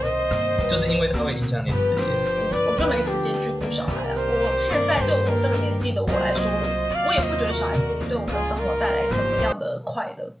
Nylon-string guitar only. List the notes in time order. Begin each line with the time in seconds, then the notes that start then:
Already playing: C3 D#3 A#3 D4
0.32 D#3 A#3
0.59 G2
1.15 A#3 C4 F#4
1.70 G2 F3 B3 D4
1.97 F3 D4
2.80 D3 F3 B3 D4
3.62 D#3 A#3 D4
3.89 C3
4.72 D#3 A#3 D4
5.00 G2
5.27 D#3 A#3 D4
5.54 D#3 A#3 D4
6.09 C3 F#3 A#3 F4
6.37 F#3 A#3 F4
7.18 C3 F#3 A#3 F4
8.00 F3 A#3 D#4
8.28 C#3
9.11 F3 A#3 D#4
9.39 C3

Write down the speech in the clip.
为什么？就是因为它会影响你事业。嗯，我就没时间去顾小孩啊。我现在对我这个年纪的我来说，我也不觉得小孩可以对我的生活带来什么样的快乐。